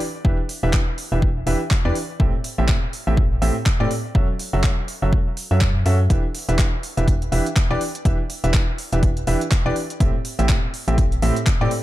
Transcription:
0.00 open hi-hat
0.25 E1 E3 D4 G4 B4 E5, kick
0.49 open hi-hat
0.63 E1 E3 D4 G4 B4 E5
0.73 kick, clap
0.98 open hi-hat
1.12 E1 E3 D4 G4 B4 E5
1.22 kick
1.47 E1 E3 D4 G4 B4 E5, open hi-hat
1.71 kick, clap
1.85 E2 E3 D4 G4 B4 D5
1.95 open hi-hat
2.20 A1 A2 C4 G4 A4 E5, kick
2.44 open hi-hat
2.58 A1 A2 C4 G4 A4 E5
2.68 kick, clap
2.93 open hi-hat
3.07 A1 A2 C4 G4 A4 E5
3.17 kick
3.42 A1 A2 C4 G4 A4 E5, open hi-hat
3.66 kick, clap
3.80 A2 C4 G4 A4 D5
3.91 open hi-hat
4.15 F#1 F#3 C#4 F#4 A4 E5, kick
4.39 open hi-hat
4.53 F#1 F#3 C#4 F#4 A4 E5
4.64 kick, clap
4.88 open hi-hat
5.02 F#1 F#3 C#4 F#4 A4 E5
5.13 kick
5.37 open hi-hat
5.51 F#2 F#3 C#4 F#4 A4 E5
5.61 kick, clap
5.86 F#2 C#4 F#4 A4 E5, open hi-hat
6.10 E1 E3 D4 G4 B4 E5, kick, closed hi-hat
6.35 open hi-hat
6.49 E1 E3 D4 G4 B4 E5, closed hi-hat
6.59 kick, clap, closed hi-hat
6.83 open hi-hat
6.97 E1 E3 D4 G4 B4 E5, closed hi-hat
7.08 kick, closed hi-hat
7.22 closed hi-hat
7.32 E1 E3 D4 G4 B4 E5, open hi-hat
7.46 closed hi-hat
7.56 kick, clap, closed hi-hat
7.70 E1 E3 D4 G4 B4 D5
7.81 open hi-hat
7.95 closed hi-hat
8.05 E1 E3 D4 G4 B4 E5, kick, closed hi-hat
8.30 open hi-hat
8.44 E1 E3 D4 G4 B4 E5, closed hi-hat
8.54 kick, clap, closed hi-hat
8.78 open hi-hat
8.93 E1 E3 D4 G4 B4 E5, closed hi-hat
9.03 kick, closed hi-hat
9.17 closed hi-hat
9.27 E1 E3 D4 G4 B4 E5, open hi-hat
9.41 closed hi-hat
9.51 kick, clap, closed hi-hat
9.66 E1 E3 D4 G4 B4 D5
9.76 open hi-hat
9.90 closed hi-hat
10.00 A1 A2 C4 G4 A4 E5, kick, closed hi-hat
10.25 open hi-hat
10.39 A1 A2 C4 G4 A4 E5, closed hi-hat
10.49 kick, clap, closed hi-hat
10.74 open hi-hat
10.88 A1 A2 C4 G4 A4 E5, closed hi-hat
10.98 kick, closed hi-hat
11.12 closed hi-hat
11.22 A1 A2 C4 G4 A4 E5, open hi-hat
11.36 closed hi-hat
11.47 kick, clap, closed hi-hat
11.61 A2 C4 G4 A4 D5
11.71 open hi-hat

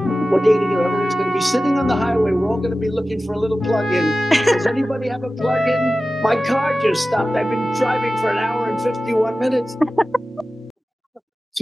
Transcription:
0.00 B2 F#3
0.05 C#4 D4 F#4
0.11 A4
1.81 E2 B2 F#3 C#4
1.85 D4 G#4
3.60 A2 A3 C#4 G#4
3.65 B4
5.38 D#3 B3 A4 C#5 E5
6.00 D#5
6.30 C#5
6.90 B4
7.18 B2 A3 D#4 F4 A4 B4
8.65 B3 F4 C#5

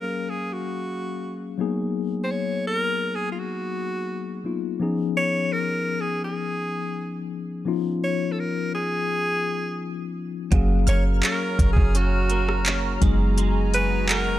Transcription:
Already playing: F#3 A#3 C#4 G#4 A#4 F5
0.29 G#4
0.53 F#4
1.58 F#3 A#3 B3 D#4 G#4
2.24 C5
2.31 C#5
2.67 A#4
3.15 G#4
3.32 F4
3.39 F#4
4.44 F#3 A#3 B3 D#4 F4
4.80 F3 B3 C#4 D#4 G#4
5.17 C#5
5.53 A#4
6.01 G#4
6.24 G#4
7.65 F3 B3 C#4 D#4 F4
8.04 C#5
8.32 A4
8.40 A#4
8.75 G#4
10.51 F#1 F#3 A#3 C#4 F#4 G#4 F5 A#5 F6, kick, closed hi-hat
10.87 F#1 A#3 C#5 F6, closed hi-hat
11.23 C#4 A#4, clap, closed hi-hat
11.59 F#1, kick, closed hi-hat
11.73 F#1 G#4
11.77 kick
11.95 C#4 F#4, closed hi-hat
12.30 A#3, closed hi-hat
12.49 cross-stick
12.66 C#4, clap, closed hi-hat
13.01 F#1 F#3 G#3 B3 D#4 G#4 G#5, kick, closed hi-hat
13.38 G#3, closed hi-hat
13.74 B3 B4, closed hi-hat
14.09 F#4 A#4, clap, closed hi-hat

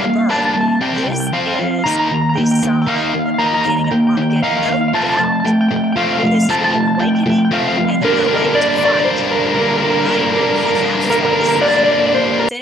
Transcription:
0.02 G3 A#3 F5
0.10 F5
0.18 F5
0.29 G3 A#3 D4 A5
0.38 A5
0.45 A5
0.54 G3 A#3 A5
0.61 A5
0.68 A5
0.75 A5
0.81 C3 G3 C4 G5
0.89 G5
0.96 G5
1.04 C3 G3 G5
1.12 G5
1.20 G5
1.27 G5
1.33 F3 C4 F4 F5
1.41 F5
1.48 F5
1.55 F5
1.60 F3 C4 F5
1.71 F5
1.79 F5
1.84 D#3 A#3 D#4 A#5
1.91 A#5
1.99 A#5
2.06 A#5
2.12 D#3 A#3 A#5
2.22 A#5
2.29 A#5
2.36 D#3 A#3 G5
2.44 G5
2.51 G5
2.59 D#3 A#3 G5
2.65 G5
2.73 G5
2.82 G5
2.86 D#3 A#3 D#4 F5
2.96 F5
3.03 F5
3.10 F5
3.14 D#3 A#3
3.19 F5
3.26 F5
3.34 F5
3.38 D#3 A#3 D#4 A#5
3.46 A#5
3.54 A#5
3.61 D#3 A#5
3.66 A#3 A#5
3.76 A#5
3.84 A#5
3.91 D#3 A#3 G5
4.00 G5
4.07 G5
4.15 D#3 A#3 G5
4.22 G5
4.30 G5
4.36 G5
4.42 D#3 A#3 D#4 F5
4.50 F5
4.57 F5
4.66 D#3 A#3 F5
4.72 F5
4.81 F5
4.88 F5
4.93 F3 A3 C4 A5
5.02 A5
5.09 A5
5.17 F3 A3 A5
5.24 A5
5.32 A5
5.40 A5
5.45 F3 A3 G5
5.53 G5
5.61 G5
5.68 F3 A3 G5
5.76 G5
5.84 G5
5.92 F3 G5
5.97 A3 C4 F5
6.04 F5
6.13 F5
6.19 F3 A3 F5
6.27 F5
6.35 F5
6.43 F5
6.49 F3 A3 C4 A5
6.59 A5
6.64 A5
6.72 F3 A3 A5
6.81 A5
6.88 A5
6.95 A5
7.00 F3 A3 G5
7.08 G5
7.15 G5
7.23 F3 A3 G5
7.30 G5
7.38 G5
7.45 G5
7.51 F3 A3 C4 F5
7.60 F5
7.68 F5
7.77 F3 A3 F5
7.85 F5
7.91 F5
8.02 G2 D3 G3 A#3 D4 A#4
8.13 A#4
8.19 A#4
8.27 G3 A#3 D4 A#4
8.35 A#4
8.42 A#4
8.49 A#4
8.54 D3 G3 A#3 D4 D5
8.62 D5
8.70 D5
8.77 D4 D5
8.83 G3 A#3 D5
8.93 D5
9.00 D5
9.04 C5
9.31 A#4
9.40 A#4
9.46 A#4
9.54 G2 D3 A#4
9.58 G3 A#3 D4 A#4
9.69 A#4
9.77 A#4
9.82 G3 A#3 D4 A#4
9.90 A#4
9.99 A#4
10.06 D3 G3 A#3 A#4
10.10 D4
10.15 A#4
10.22 A#4
10.29 D4 A#4
10.35 G3 A#3 A#4
10.43 A#4
10.51 A#4
10.58 A#4
10.66 A#4
10.75 A#4
11.09 G2 D3 G3 A#3 D4 A#4
11.18 A#4
11.25 A#4
11.33 D4 A#4
11.37 G3 A#3 A#4
11.49 A#4
11.56 A#4
11.61 D3 G3 A#3 D4 D5
11.68 D5
11.77 D5
11.84 A#3 D4 D5
11.89 G3 D5
12.00 D5
12.07 D5
12.15 C5
12.39 A#4

